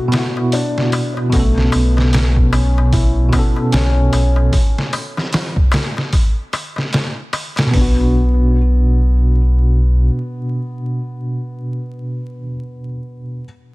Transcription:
0.00 0.08 B2 medium
0.00 1.33 A3 loud
0.00 0.12 B3 medium
0.00 1.35 B3 medium
0.00 0.53 D4 medium
0.00 0.10 E4 medium
0.00 0.12 F#4 medium
0.00 0.50 F#4 medium
0.08 1.27 B2 medium
0.08 1.29 B3 medium
0.08 open hi-hat medium
0.13 1.30 E4 medium
0.13 snare loud
0.13 darbuka tek medium
0.19 1.32 F#4 medium
0.37 darbuka tek soft
0.52 1.30 D4 loud
0.52 open hi-hat medium
0.52 darbuka tek soft
0.78 snare soft
0.92 open hi-hat medium
0.92 darbuka tek medium
1.17 darbuka tek soft
1.29 1.69 B1 loud
1.29 3.27 B2 medium
1.29 1.70 A3 medium
1.29 3.29 B3 medium
1.29 kick loud
1.29 open hi-hat medium
1.33 3.31 C#4 medium
1.33 darbuka tek soft
1.39 3.32 A4 medium
1.58 snare soft
1.72 3.30 B1 medium
1.72 2.12 B3 medium
1.72 open hi-hat medium
1.72 darbuka tek medium
1.97 snare soft
1.97 darbuka tek soft
2.13 snare loud
2.13 open hi-hat medium
2.13 darbuka tek soft
2.37 kick medium
2.53 2.91 C#4 medium
2.53 open hi-hat medium
2.53 darbuka tek medium
2.78 darbuka tek soft
2.92 3.70 E4 medium
2.92 kick loud
2.92 open hi-hat medium
2.92 darbuka tek soft
3.29 4.47 B2 medium
3.29 4.49 B3 medium
3.29 kick medium
3.29 open hi-hat medium
3.29 darbuka tek medium
3.36 4.50 C#4 medium
3.36 4.52 A4 medium
3.56 darbuka tek soft
3.72 4.09 B1 medium
3.72 4.49 C#4 medium
3.72 snare loud
3.72 open hi-hat medium
3.72 darbuka tek soft
4.13 4.49 B1 medium
4.13 open hi-hat medium
4.13 darbuka tek medium
4.36 darbuka tek soft
4.53 kick loud
4.53 open hi-hat medium
4.53 darbuka tek soft
4.78 snare soft
4.93 open hi-hat medium
4.93 darbuka tek medium
5.17 snare soft
5.17 darbuka tek soft
5.33 snare loud
5.33 open hi-hat medium
5.33 darbuka tek soft
5.56 kick medium
5.72 snare loud
5.72 open hi-hat medium
5.72 darbuka tek medium
5.97 snare soft
5.97 darbuka tek soft
6.13 kick loud
6.13 open hi-hat medium
6.13 darbuka tek soft
6.53 open hi-hat medium
6.53 darbuka tek medium
6.76 snare soft
6.76 darbuka tek soft
6.93 snare loud
6.93 open hi-hat medium
6.93 darbuka tek soft
7.33 open hi-hat medium
7.33 darbuka tek medium
7.56 snare loud
7.56 open hi-hat medium
7.56 darbuka tek soft
7.66 12.36 B2 medium
7.71 10.10 B1 medium
7.71 12.38 B3 medium
7.71 8.11 B3 medium
7.71 kick loud
7.71 floor tom medium
7.71 open hi-hat medium
7.76 12.41 D4 medium
7.81 12.43 F#4 medium

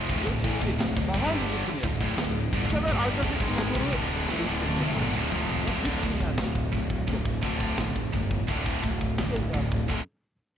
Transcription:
0.09 0.26 D1 medium
0.09 0.26 D2 loud
0.09 0.26 A2 loud
0.09 kick loud
0.09 ride medium
0.27 0.43 D1 medium
0.27 0.44 D2 medium
0.27 0.43 A2 medium
0.27 kick loud
0.44 0.60 A1 medium
0.44 0.60 A2 medium
0.44 0.61 E3 loud
0.44 kick loud
0.44 ride medium
0.61 0.78 D1 medium
0.61 0.77 D2 medium
0.61 0.78 A2 medium
0.61 kick loud
0.78 0.95 D1 medium
0.78 0.96 D2 medium
0.78 0.96 A2 medium
0.78 snare loud
0.78 ride medium
0.97 1.13 D1 medium
0.97 1.13 D2 medium
0.97 1.14 A2 medium
0.97 kick loud
1.13 1.63 G1 loud
1.13 1.64 G2 medium
1.13 1.65 D3 loud
1.13 1.65 G3 medium
1.13 kick loud
1.13 ride medium
1.50 ride medium
1.66 muted picked electric bass stroke soft
1.66 muted distorted electric guitar stroke medium
1.83 1.99 D1 medium
1.83 2.00 D2 medium
1.83 2.01 A2 medium
1.83 kick loud
1.83 ride medium
2.01 2.16 D1 loud
2.01 2.17 D2 medium
2.01 2.18 A2 loud
2.01 kick loud
2.17 2.50 D1 medium
2.17 2.47 D2 medium
2.17 snare loud
2.17 ride loud
2.21 2.47 A2 medium
2.53 2.69 G1 medium
2.53 2.69 G2 medium
2.53 2.70 D3 loud
2.53 kick loud
2.53 ride medium
2.70 2.87 D1 medium
2.70 2.88 D2 medium
2.70 2.89 A2 medium
2.70 kick medium
2.88 3.20 G1 loud
2.88 3.22 G2 medium
2.88 3.23 D3 loud
2.88 3.23 G3 loud
2.88 kick medium
2.88 ride medium
3.23 3.39 D1 loud
3.23 3.40 D2 loud
3.23 3.40 A2 loud
3.23 kick loud
3.23 ride medium
3.40 3.73 G#1 medium
3.40 3.74 G#2 loud
3.40 3.75 D#3 loud
3.40 3.75 G#3 loud
3.40 kick loud
3.58 snare loud
3.58 ride loud
3.75 3.91 C2 loud
3.75 3.92 C3 loud
3.75 3.92 G3 loud
3.75 kick loud
3.93 4.25 D1 medium
3.93 4.27 D2 medium
3.93 4.27 A2 medium
3.93 4.27 D3 loud
3.93 kick loud
3.93 ride medium
4.26 4.43 A1 loud
4.26 4.44 A2 medium
4.26 4.45 E3 loud
4.26 snare medium
4.44 4.77 D1 loud
4.44 4.79 D2 medium
4.44 4.79 A2 medium
4.44 4.80 D3 medium
4.63 high tom medium
4.79 4.96 F1 loud
4.79 4.97 F2 loud
4.79 4.98 C3 loud
4.79 high tom medium
4.97 5.13 G1 loud
4.97 5.15 G2 medium
4.97 5.15 D3 loud
4.97 mid tom medium
5.16 5.32 D1 medium
5.16 5.32 D2 medium
5.16 5.32 A2 loud
5.32 5.65 F1 medium
5.32 5.66 F2 medium
5.32 5.67 C3 loud
5.32 5.67 F3 loud
5.32 floor tom loud
5.50 floor tom loud
5.67 5.98 D1 loud
5.67 6.00 D2 medium
5.67 6.01 A2 loud
5.67 6.01 D3 loud
5.67 kick medium
5.67 crash medium
5.85 kick medium
6.03 6.33 D1 medium
6.03 6.34 D2 medium
6.03 6.35 A2 medium
6.03 kick medium
6.20 kick medium
6.38 6.68 D1 medium
6.38 6.69 D2 medium
6.38 6.69 A2 medium
6.38 kick medium
6.38 snare loud
6.38 open hi-hat medium
6.55 kick medium
6.73 7.03 D1 medium
6.73 7.05 D2 medium
6.73 7.05 A2 medium
6.73 kick medium
6.90 kick medium
7.08 7.38 D1 medium
7.08 7.40 D2 medium
7.08 7.40 A2 loud
7.08 kick medium
7.08 open hi-hat medium
7.25 kick medium
7.43 7.73 D1 medium
7.43 7.76 D2 medium
7.43 7.76 A2 medium
7.43 7.77 D3 loud
7.43 kick medium
7.60 kick medium
7.78 8.08 F1 medium
7.78 8.10 D2 medium
7.78 8.10 A2 medium
7.78 kick medium
7.78 snare loud
7.78 open hi-hat medium
7.96 kick medium
8.13 8.43 G1 medium
8.13 8.45 D2 medium
8.13 8.45 A2 medium
8.13 kick medium
8.31 kick medium
8.48 8.78 D1 loud
8.48 8.81 D2 medium
8.48 8.82 A2 medium
8.48 8.82 D3 loud
8.48 kick medium
8.48 open hi-hat medium
8.66 kick medium
8.83 9.14 D1 medium
8.83 9.14 D2 medium
8.83 9.15 A2 medium
8.83 kick medium
9.01 kick medium
9.18 9.49 D1 medium
9.18 9.50 D2 medium
9.18 9.51 A2 medium
9.18 kick medium
9.18 snare loud
9.18 open hi-hat medium
9.36 kick medium
9.54 9.84 D1 medium
9.54 9.86 D2 medium
9.54 9.85 A2 medium
9.54 kick medium
9.72 kick medium
9.89 10.05 D1 medium
9.89 10.05 D2 medium
9.89 10.05 A2 loud
9.89 10.05 D3 loud
9.89 kick medium
9.89 open hi-hat medium

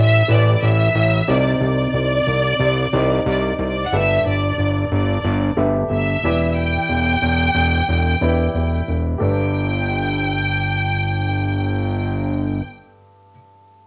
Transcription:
0.00 0.23 A1 medium
0.00 1.29 A2 medium
0.00 0.28 E4 medium
0.00 0.28 G4 medium
0.00 0.28 A4 medium
0.00 1.28 C5 medium
0.00 0.30 E5 medium
0.28 0.56 A1 loud
0.28 1.06 E4 medium
0.28 1.06 G4 medium
0.28 1.06 A4 medium
0.28 1.06 B4 medium
0.28 0.62 D5 medium
0.63 0.89 A1 medium
0.63 1.28 E5 medium
0.95 1.22 A1 medium
1.28 1.55 C2 loud
1.28 2.23 C3 medium
1.28 2.32 D#4 medium
1.28 2.32 G4 medium
1.28 2.32 C5 medium
1.28 2.32 D5 medium
1.28 1.61 D5 medium
1.61 1.88 C2 medium
1.61 3.22 D5 medium
1.94 2.21 C2 medium
2.27 2.54 C2 medium
2.60 2.87 C2 loud
2.93 3.20 C2 loud
2.93 3.71 D#4 medium
2.93 3.71 G4 medium
2.93 3.71 C5 medium
2.93 3.71 D5 medium
3.26 3.53 C2 loud
3.26 3.57 D5 medium
3.59 3.86 C2 medium
3.59 3.84 D5 medium
3.85 3.92 F#5 medium
3.93 4.19 G1 loud
3.93 4.88 G2 medium
3.93 4.97 G4 medium
3.93 4.97 A4 medium
3.93 4.97 B4 soft
3.93 4.97 D5 medium
3.93 4.26 E5 medium
4.26 4.53 G1 medium
4.26 4.88 D5 medium
4.58 4.85 G1 medium
4.92 5.18 G1 medium
4.92 5.54 D5 medium
5.24 5.51 G1 loud
5.57 5.84 G1 medium
5.57 6.23 G4 medium
5.57 6.23 A4 medium
5.57 6.23 B4 soft
5.57 6.23 E5 medium
5.90 6.17 G1 medium
5.90 6.53 E5 medium
6.24 6.78 E1 medium
6.24 7.19 E3 medium
6.24 7.29 E4 medium
6.24 7.30 G4 medium
6.24 7.30 B4 medium
6.24 7.30 D5 medium
6.57 8.88 G5 medium
6.89 7.16 E1 medium
7.22 7.49 E1 medium
7.55 7.82 E1 medium
7.88 8.16 E1 medium
8.21 8.48 E1 medium
8.21 9.00 E4 medium
8.21 9.00 G4 medium
8.21 9.00 B4 medium
8.21 9.00 D5 medium
8.54 8.82 E1 medium
8.88 9.15 E1 medium
9.18 12.61 G1 medium
9.18 13.31 G2 medium
9.18 13.30 G4 medium
9.18 13.31 A4 medium
9.18 13.31 B4 medium
9.18 12.62 G5 medium
9.22 13.32 D5 medium

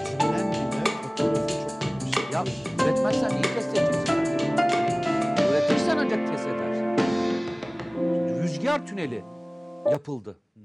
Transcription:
0.00 0.22 G1 medium
0.00 0.22 A3 soft
0.00 0.22 D4 medium
0.00 0.23 E4 medium
0.00 0.17 G4 medium
0.00 2.81 D5 medium
0.00 2.81 E5 medium
0.00 0.22 G5 medium
0.05 cross-stick soft
0.05 maracas soft
0.20 0.49 C2 loud
0.20 1.14 A3 soft
0.20 1.14 D4 soft
0.20 1.14 E4 medium
0.20 0.82 A4 medium
0.20 0.81 A5 medium
0.20 kick loud
0.20 closed hi-hat medium
0.20 maracas medium
0.38 maracas soft
0.52 kick medium
0.52 closed hi-hat medium
0.71 0.85 D2 medium
0.71 cross-stick soft
0.71 maracas soft
0.86 finger snap medium
0.86 cross-stick medium
0.86 closed hi-hat medium
0.86 maracas medium
1.03 maracas soft
1.17 1.62 D2 medium
1.17 1.47 A3 soft
1.17 1.47 D4 soft
1.17 1.47 E4 soft
1.17 kick loud
1.17 closed hi-hat medium
1.17 maracas soft
1.35 kick medium
1.35 maracas soft
1.48 closed hi-hat medium
1.48 maracas medium
1.69 maracas soft
1.81 1.97 C2 medium
1.81 kick medium
1.81 cross-stick soft
1.81 closed hi-hat medium
2.00 2.13 C3 medium
2.00 maracas soft
2.13 finger snap medium
2.13 cross-stick loud
2.13 closed hi-hat medium
2.13 maracas medium
2.32 2.46 C2 medium
2.32 maracas soft
2.46 kick medium
2.46 open hi-hat soft
2.65 2.78 A1 medium
2.65 cross-stick soft
2.65 maracas soft
2.77 3.08 D2 loud
2.77 7.90 C3 medium
2.77 5.34 D3 medium
2.77 3.10 C4 medium
2.77 5.34 D4 medium
2.77 3.78 C5 medium
2.77 kick loud
2.77 closed hi-hat medium
2.77 maracas medium
2.96 maracas soft
3.11 5.33 D3 soft
3.11 5.33 C4 soft
3.11 kick medium
3.11 closed hi-hat medium
3.29 3.42 C2 medium
3.29 cross-stick soft
3.29 maracas soft
3.43 finger snap medium
3.43 cross-stick medium
3.43 closed hi-hat medium
3.43 maracas medium
3.60 maracas soft
3.75 4.33 E2 medium
3.75 3.84 D4 medium
3.75 3.83 D5 medium
3.75 kick medium
3.75 closed hi-hat medium
3.75 maracas soft
3.92 kick medium
3.92 maracas soft
4.06 4.55 E4 medium
4.06 4.59 E5 medium
4.06 kick medium
4.06 closed hi-hat medium
4.06 maracas medium
4.25 maracas soft
4.39 4.69 D2 medium
4.39 cross-stick soft
4.39 closed hi-hat medium
4.57 5.02 F4 medium
4.57 5.06 F5 loud
4.57 maracas soft
4.69 finger snap medium
4.69 cross-stick medium
4.69 closed hi-hat medium
4.69 maracas medium
4.88 5.02 A1 medium
4.88 kick loud
4.88 maracas soft
5.03 5.37 D2 medium
5.03 5.35 E4 medium
5.03 5.35 E5 medium
5.03 open hi-hat soft
5.21 cross-stick soft
5.21 maracas soft
5.36 5.59 G1 medium
5.36 7.28 A3 medium
5.36 5.60 D4 medium
5.36 7.28 F4 medium
5.36 5.59 D5 medium
5.36 kick medium
5.36 snare medium
5.36 crash medium
5.69 5.92 G1 loud
5.69 5.92 A3 medium
5.69 5.92 C4 medium
5.69 5.92 F4 medium
5.69 kick loud
5.69 snare loud
6.97 7.21 G1 medium
6.97 7.20 A3 medium
6.97 7.20 C4 medium
6.97 7.21 F4 medium
6.97 kick loud
6.97 snare medium
6.97 crash medium
7.30 mid tom medium
7.48 mid tom medium
7.63 floor tom medium
7.80 floor tom medium
7.95 8.88 F3 soft
7.95 8.88 C4 soft
7.95 8.88 E4 soft
7.95 9.94 C5 medium
9.85 9.95 D5 medium

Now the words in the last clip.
Cümlen bile fotoğrafı çok net bir şekilde Ya özetliyor. üretmezsen neyi test edeceksin kardeş? Hani üretirsen ancak test edersin. Şimdi rüzgar tüneli yapıldı.